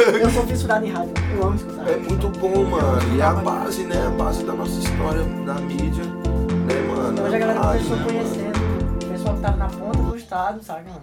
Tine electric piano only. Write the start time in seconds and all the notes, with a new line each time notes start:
0.22 F3 A3 C4 E4 A4
2.54 F3 A3 C4 E4 A4
3.92 F3 A3 C4 E4 A4
6.24 F3 A3 C4 E4 A4
6.69 F3 A3 C4 E4 G4
7.61 F3 A3 C4 E4 A4
9.92 F3 A3 C4 E4 A4